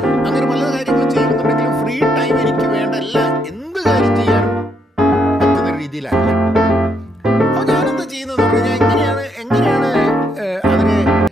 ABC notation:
X:1
M:4/4
L:1/8
Q:1/4=212
K:Gdor
V:1 name="Grand piano"
[_E,B,C_DFG] [E,B,CDFG] [E,B,CDFG]3 z [E,B,CDFB] z | [D,CEFA] [D,CEFA] [D,CEFA]3 z [D,CEFA] z | [D,CEFA] [D,CEFA] [D,CEFA]3 z [D,CEFA] z | z3 [G,,B,DFA] [G,,B,DFG] z [G,,B,DFA] [G,,B,DFB] |
z3 [^F,,^A,^CE^G^g] [F,,A,CEG^f] _e [F,,A,C=EG^c] [F,,A,CEGc] | z3 [F,,A,CEG] [F,,A,CEG] z [F,,A,CEA] [F,,A,CEG] | z3 [A,,=B,CEG] [D,C_E^FA] z [D,CEFA] [D,CEFc] | z3 [G,,B,DFA] [G,,B,DFA] z [G,,B,DFA] [G,,B,DFA] |
z3 [B,,C_DF_A_a] [_E,B,DFGg] f [E,B,DFG_e] [E,B,DF=A_d] | z3 [F,,A,CDG] [F,,A,CDG] z [F,,A,CDG] [F,,A,CDG] |]